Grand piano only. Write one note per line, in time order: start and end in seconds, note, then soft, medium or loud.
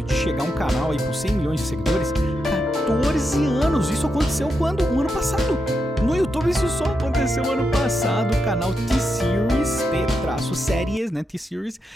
0.00 0.12 C4 medium
0.00 0.10 D4 medium
0.00 0.12 A4 medium
0.00 0.12 A#4 loud
0.09 0.94 A3 soft
0.09 0.94 D4 soft
0.09 0.38 E4 medium
0.09 0.40 C5 medium
0.39 0.68 C4 medium
0.39 0.69 A4 medium
0.68 0.97 E4 medium
0.68 0.96 C5 medium
0.98 1.54 E4 medium
0.98 1.53 C5 medium
1.57 1.84 A3 soft
1.57 1.84 D4 soft
1.57 1.84 E4 soft
1.86 2.41 E4 medium
1.86 2.41 C5 medium
2.45 3.29 F3 soft
2.45 3.29 D4 soft
2.45 3.30 E4 medium
2.45 2.66 F4 medium
2.45 2.68 D5 loud
2.66 2.74 A#4 medium
2.75 3.30 C4 medium
2.75 3.35 A4 medium
3.32 3.61 A#3 medium
3.32 3.60 G4 medium
3.61 4.76 D4 medium
3.61 4.83 A4 medium
4.78 5.07 E4 medium
4.78 5.09 C5 medium
5.07 5.37 C4 medium
5.07 5.35 A4 medium
5.37 5.45 E4 medium
5.37 5.44 C5 medium
5.66 6.07 A3 soft
5.66 6.07 D4 soft
5.66 6.23 E4 medium
5.66 6.22 C5 medium
6.55 7.11 G4 medium
6.55 7.16 E5 medium
7.13 7.98 A#3 soft
7.13 7.99 D4 soft
7.13 7.73 F4 medium
7.13 7.42 A#4 medium
7.13 7.41 F5 medium
7.43 7.72 A4 medium
7.43 7.74 F5 medium
7.72 8.01 F4 medium
7.72 8.03 D5 medium
8.02 8.87 A4 medium
8.02 8.86 F5 loud
8.90 8.99 A#4 medium
8.90 8.97 E5 medium
9.20 9.49 F4 medium
9.20 9.51 D5 medium
9.49 9.89 A3 soft
9.49 9.89 D4 soft
9.49 9.79 E4 medium
9.49 9.78 G4 medium
9.49 9.80 E5 medium
9.78 10.36 E4 medium
9.78 10.97 C5 medium
10.37 10.64 A3 soft
10.37 10.64 D4 soft
10.37 10.64 E4 soft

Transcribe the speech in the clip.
De chegar um canal aí com 100 milhões de seguidores? 14 anos. Isso aconteceu quando? Um ano passado. No YouTube isso só aconteceu ano passado, o canal T-Series, T-Séries, né, T-Series,